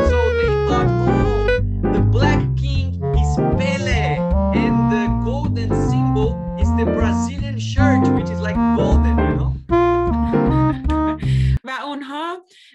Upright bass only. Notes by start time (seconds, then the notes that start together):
0.05 D#2
0.43 C#2
0.81 B1
1.20 G1
1.58 G1
1.97 G#1
2.36 C2
2.75 F2
3.13 D2
3.38 muted upright bass stroke
3.52 G2
3.90 D#2
4.16 muted upright bass stroke
4.31 D2
4.68 C2
4.92 muted upright bass stroke
5.06 A#1
5.44 G1
5.84 C2
6.22 D2
6.47 muted upright bass stroke
6.61 E2
7.00 F2
7.38 A2
7.77 G2
8.17 F2
8.55 D#2
8.91 D2
9.31 C2
9.55 muted upright bass stroke
9.69 A#1
10.07 D2
10.31 muted upright bass stroke
10.46 C2
10.71 muted upright bass stroke
10.84 D2
11.22 C2